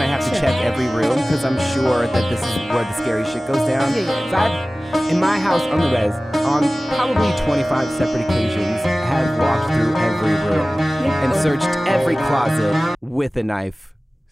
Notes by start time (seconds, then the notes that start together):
Already playing: D#2 A#2 A#3
0.00 D#3
0.18 D#4, tabla na
0.32 tabla ke
0.46 B3, tabla na, tabla ge
0.59 D#2 C4
0.74 D#4
1.02 C#4, tabla te
1.10 C4
1.16 A#2 C#4, tabla te
1.30 tabla ke
1.43 tabla te
1.57 C#4, tabla tin, tabla ge
1.78 D#3
1.86 D#4, tabla na
2.14 C4, tabla tin, tabla ge
2.38 D#3
2.42 A#3, tabla na
2.56 tabla ke
2.70 D#4, tabla na
2.97 D#2 D#4
3.25 D#4, tabla te
3.40 tabla te
3.53 A#2 D#4, tabla na
3.80 C#4, tabla te
4.08 C4, tabla na
4.15 D#3
4.37 A#3, tabla na, tabla ge
4.75 D#3
4.93 D#4, tabla na
5.21 C#4, tabla te
5.34 D#2
5.49 C4, tabla na
5.77 A#3, tabla na, tabla ge
5.93 A#2
6.33 D#4, tabla na
6.52 D#3
6.61 C#4, tabla te
6.89 C4, tabla na
7.16 A#2 A#3 D#4, tabla na, tabla ge
7.46 D#4
7.72 D#3 D#4, tabla te
7.87 tabla te
8.00 D#4, tabla ke
8.15 tabla te
8.28 F#3, tabla tin, tabla ge
8.34 D#3
8.57 D#4
8.84 F3, tabla tin, tabla ge
8.92 D#2
9.12 D#3, tabla na
9.26 tabla ke
9.39 C#3, tabla na, tabla ge
9.53 A#2
9.67 D#3, tabla te
9.95 F3, tabla na
10.12 D#3
10.23 D#3
10.50 C#3, tabla tin, tabla ge
10.72 D#3
10.78 D#3
11.06 C#3, tabla tin, tabla ge
11.30 D#2 D#3
11.34 tabla na
11.48 tabla ke
11.61 F3, tabla na
11.89 A#2 C3, tabla na
12.16 C#3, tabla na
12.45 D#3
12.71 F3, tabla tin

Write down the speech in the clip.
I have to Sure. check every room because I'm sure that this is where the scary shit goes down. Yeah, yeah. So I've in my house on the res on probably 25 separate occasions have walked through every room Yeah. and Oh. searched every closet with a knife